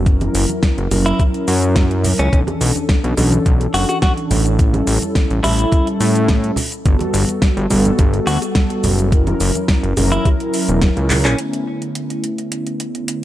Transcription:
Already playing: analog synth bass F#1
0.05 analog polysynth F#3 A#4, kick, closed hi-hat, cabasa, shaker
0.20 closed hi-hat, high bongo, high conga, cabasa
0.34 analog synth bass F#1, open hi-hat, cabasa, shaker
0.49 closed hi-hat, high conga, cabasa, shaker
0.62 kick, snare, closed hi-hat, cabasa, shaker
0.78 analog synth bass F#1, closed hi-hat, cabasa
0.90 analog synth bass F#1, analog polysynth F#3 C#4 E4 A#4, open hi-hat, high bongo, low conga, cabasa, shaker
1.06 clean electric guitar E4, closed hi-hat, cabasa, shaker
1.19 kick, closed hi-hat, high bongo, cabasa, shaker
1.34 closed hi-hat, cabasa
1.48 analog synth bass F#2, open hi-hat, cabasa, shaker
1.63 closed hi-hat, shaker
1.76 kick, snare, closed hi-hat, cabasa, shaker
1.90 closed hi-hat, cabasa
2.04 open hi-hat, low conga, cabasa, shaker
2.19 analog synth bass C#2, clean electric guitar C#4, closed hi-hat, shaker
2.32 analog synth bass B1, analog polysynth E3 C#4 D4 A4, kick, closed hi-hat, cabasa, shaker
2.47 closed hi-hat, high bongo, high conga, cabasa
2.61 analog synth bass B1, open hi-hat, cabasa, shaker
2.76 closed hi-hat, high conga, cabasa, shaker
2.89 kick, snare, closed hi-hat, cabasa, shaker
3.03 analog synth bass B1, closed hi-hat, cabasa
3.17 analog synth bass B1, analog polysynth E3 C#4 D4 A4, open hi-hat, high bongo, low conga, cabasa, shaker
3.32 closed hi-hat, high conga, cabasa, shaker
3.45 analog synth bass B1, kick, closed hi-hat, cabasa, shaker
3.60 closed hi-hat, high bongo, cabasa
3.74 analog synth bass F#1, clean electric guitar F#4, open hi-hat, cabasa, shaker
3.89 clean electric guitar F#4, closed hi-hat, high bongo, cabasa, shaker
4.02 clean electric guitar F#4, kick, snare, closed hi-hat, cabasa, shaker
4.17 closed hi-hat, cabasa
4.31 analog synth bass A1, open hi-hat, low conga, cabasa, shaker
4.46 closed hi-hat, shaker
4.58 analog polysynth G3 C#4 E4 A4, kick, closed hi-hat, cabasa, shaker
4.74 closed hi-hat, high bongo, high conga, cabasa
4.87 analog synth bass A1, open hi-hat, cabasa, shaker
5.02 closed hi-hat, high conga, cabasa, shaker
5.15 kick, snare, closed hi-hat, cabasa, shaker
5.30 analog synth bass A1, closed hi-hat, cabasa
5.43 analog synth bass A1, analog polysynth G3 C#4 E4 A4, clean electric guitar E4, open hi-hat, high bongo, low conga, cabasa, shaker
5.59 closed hi-hat, shaker
5.72 kick, closed hi-hat, high bongo, cabasa, shaker
5.87 closed hi-hat, cabasa
6.00 analog synth bass A2, open hi-hat, cabasa, shaker
6.15 closed hi-hat, cabasa, shaker
6.28 kick, snare, closed hi-hat, cabasa, shaker
6.43 closed hi-hat, cabasa
6.56 open hi-hat, low conga, cabasa, shaker
6.72 closed hi-hat, cabasa, shaker
6.85 analog synth bass G1, analog polysynth G3 B3 F#4 A4, kick, closed hi-hat, cabasa, shaker
6.99 closed hi-hat, high bongo, high conga, cabasa
7.13 analog synth bass G1, open hi-hat, cabasa, shaker
7.28 closed hi-hat, high conga, cabasa, shaker
7.42 kick, snare, closed hi-hat, cabasa, shaker
7.57 analog synth bass G1, closed hi-hat, cabasa
7.69 analog synth bass G1, analog polysynth G3 B3 F#4 A4, open hi-hat, high bongo, low conga, cabasa, shaker
7.85 closed hi-hat, high conga, cabasa, shaker
7.99 analog synth bass G1, kick, closed hi-hat, cabasa, shaker
8.14 closed hi-hat, high bongo, cabasa
8.27 analog synth bass D2, clean electric guitar F#4, open hi-hat, cabasa, shaker
8.42 closed hi-hat, high bongo, cabasa, shaker
8.55 kick, snare, closed hi-hat, cabasa, shaker
8.70 closed hi-hat, cabasa
8.84 analog synth bass F#1, open hi-hat, low conga, cabasa, shaker
8.99 closed hi-hat, cabasa, shaker
9.11 analog polysynth F#3 C#4 E4 A#4, kick, closed hi-hat, cabasa, shaker
9.27 closed hi-hat, high bongo, high conga, cabasa
9.40 analog synth bass F#1, open hi-hat, cabasa, shaker
9.55 closed hi-hat, high conga, cabasa, shaker
9.68 kick, snare, closed hi-hat, cabasa, shaker
9.83 analog synth bass F#1, closed hi-hat, cabasa
9.96 analog synth bass F#1, analog polysynth F#3 C#4 E4 A#4, open hi-hat, high bongo, low conga, cabasa, shaker
10.11 clean electric guitar E4, closed hi-hat, high conga, cabasa, shaker
10.25 kick, closed hi-hat, high bongo, cabasa, shaker
10.40 closed hi-hat, cabasa
10.53 open hi-hat, cabasa, shaker
10.68 analog synth bass E1, closed hi-hat, cabasa, shaker
10.82 kick, snare, closed hi-hat, cabasa, shaker
10.96 analog synth bass C#2, closed hi-hat, cabasa
11.10 analog polysynth F#3 C#4 E4 A#4, clap, open hi-hat, low conga, cabasa, shaker
11.25 analog synth bass A#1, clean electric guitar C#4, clap, closed hi-hat, high bongo, cabasa, shaker
11.38 analog polysynth D3 A3 B3, closed hi-hat
11.53 closed hi-hat
11.82 closed hi-hat
11.95 closed hi-hat
12.10 closed hi-hat
12.24 closed hi-hat
12.38 closed hi-hat
12.52 closed hi-hat
12.67 closed hi-hat
12.80 closed hi-hat
12.95 closed hi-hat
13.08 closed hi-hat

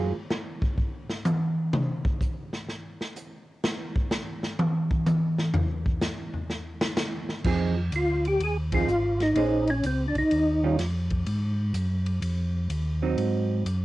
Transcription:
Already playing: tonewheel organ F#2, hollow-body jazz guitar F#3 A#3 F4 G#4
0.30 snare, hi-hat pedal
0.62 kick
0.78 kick
1.09 snare
1.25 hi-hat pedal, high tom
1.73 mid tom
2.05 kick
2.21 kick, hi-hat pedal
2.53 snare
2.69 snare
3.01 snare
3.16 hi-hat pedal
3.64 snare
3.96 kick
4.11 snare, hi-hat pedal
4.43 snare
4.59 high tom
4.91 kick
5.06 hi-hat pedal, high tom
5.38 snare
5.54 floor tom
5.86 kick
6.01 snare, hi-hat pedal
6.34 floor tom
6.50 snare
6.81 snare
6.97 snare, hi-hat pedal
7.29 snare
7.44 tonewheel organ F2, hollow-body jazz guitar F3 C4 D#4 G#4, kick, crash
7.92 tonewheel organ D2 F4, hi-hat pedal, ride
8.25 tonewheel organ G4, ride
8.40 tonewheel organ D#2, ride
8.44 tonewheel organ G#4
8.72 hollow-body jazz guitar F3 C4 D#4 G#4, tonewheel organ F4, kick, ride
8.88 tonewheel organ G#1, hi-hat pedal
9.20 tonewheel organ D#4, snare, ride
9.35 tonewheel organ A#1, hollow-body jazz guitar A#3 C#4 G#4 C5, ride
9.67 tonewheel organ C#4, ride
9.83 tonewheel organ C#2 C4, hi-hat pedal, ride
10.08 tonewheel organ D4
10.15 tonewheel organ C#2 D#4, kick, ride
10.31 tonewheel organ D#2, ride
10.64 hollow-body jazz guitar D#3 G3 C#4 F4
10.78 tonewheel organ F2, snare, hi-hat pedal, ride
11.10 kick, ride
11.26 tonewheel organ G#2, ride
11.73 tonewheel organ F#2, hi-hat pedal, ride
12.06 ride
12.22 tonewheel organ F2, ride
12.70 tonewheel organ D#2, hi-hat pedal, ride
13.02 hollow-body jazz guitar F#3 C4 D#4
13.17 tonewheel organ G#2, ride
13.65 tonewheel organ F#2, hi-hat pedal, ride

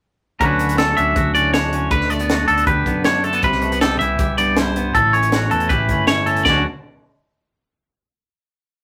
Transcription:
0.40 fingered electric bass D2, clean electric guitar D3 F#3 C#4 D4 F#4 B4, kick, closed hi-hat
0.59 clean electric guitar C#4, closed hi-hat
0.69 closed hi-hat
0.78 clean electric guitar A4, snare, closed hi-hat
0.97 fingered electric bass D2, clean electric guitar F#3 D4 E5, closed hi-hat
1.16 fingered electric bass D2, clean electric guitar F#4, kick, closed hi-hat
1.35 clean electric guitar A2 C#4 D5, closed hi-hat
1.53 clean electric guitar D4 C#5, snare, closed hi-hat
1.73 clean electric guitar C#4, closed hi-hat
1.91 fingered electric bass D2, clean electric guitar D3 B4, kick, closed hi-hat
2.01 snare
2.10 clean electric guitar A3 D5, closed hi-hat
2.19 clean electric guitar B3, closed hi-hat
2.29 clean electric guitar F#4, snare, closed hi-hat
2.48 fingered electric bass D2, clean electric guitar D4 A4, closed hi-hat
2.58 closed hi-hat
2.67 fingered electric bass D2, clean electric guitar G4 B4, kick, closed hi-hat
2.86 fingered electric bass F#2, clean electric guitar D3 B3, kick, closed hi-hat
3.04 clean electric guitar D4 C#5, snare, closed hi-hat
3.24 clean electric guitar A3 A4, closed hi-hat
3.33 clean electric guitar B3, closed hi-hat
3.43 fingered electric bass C2, clean electric guitar C3 B4, kick, closed hi-hat
3.52 snare
3.62 clean electric guitar A3, closed hi-hat
3.72 clean electric guitar B3, closed hi-hat
3.81 clean electric guitar G4 A4, snare, closed hi-hat
3.99 fingered electric bass C2, clean electric guitar E3 E4 E5, closed hi-hat
4.19 fingered electric bass C2, clean electric guitar G4, kick, closed hi-hat
4.38 clean electric guitar G2 B3 D5, closed hi-hat
4.56 clean electric guitar E4 C5, snare, closed hi-hat
4.76 clean electric guitar B3, closed hi-hat
4.95 fingered electric bass A1, clean electric guitar A2 A4, kick, closed hi-hat
5.13 clean electric guitar C#4 C#5, closed hi-hat
5.23 closed hi-hat
5.32 clean electric guitar F#4, snare, closed hi-hat
5.51 fingered electric bass E2, clean electric guitar E3 E4 A4, closed hi-hat
5.60 closed hi-hat
5.69 fingered electric bass A1, clean electric guitar G4 B4, kick, closed hi-hat
5.89 fingered electric bass G1, clean electric guitar A2 C#4, kick, closed hi-hat
6.07 clean electric guitar E4 C#5, snare, closed hi-hat
6.26 clean electric guitar C#4 A4, closed hi-hat
6.37 closed hi-hat
6.45 fingered electric bass D2, clean electric guitar D3 F#3 C#4 D5, kick, snare, crash
6.49 clean electric guitar D4 F#4

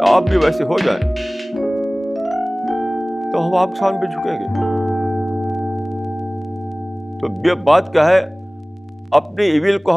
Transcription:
0.01 tine electric piano A#3 C#4
0.05 tine electric piano F4 F#4, vibraphone D#5, closed hi-hat
0.27 kick, snare
0.41 closed hi-hat
0.78 snare, closed hi-hat
1.02 kick
1.16 open hi-hat
1.39 closed hi-hat
1.53 tine electric piano A3 C#4 E4 F#4, vibraphone C#5
1.63 tine electric piano G#4
2.16 vibraphone E5
2.25 vibraphone F5
2.31 vibraphone F#5
2.63 tine electric piano A#3 D4
2.68 tine electric piano F4 A4, vibraphone G5
3.79 tine electric piano F5
4.18 tine electric piano G5
4.47 tine electric piano G2 A#3
4.55 tine electric piano D4 F4, vibraphone G5
4.62 tine electric piano A4

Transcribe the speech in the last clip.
آپ بھی ویسے ہو جائیں تو ہم آپ کے سامنے بھی جھکیں گے۔ تو یہ بات کیا ہے؟ اپنی ایویل کو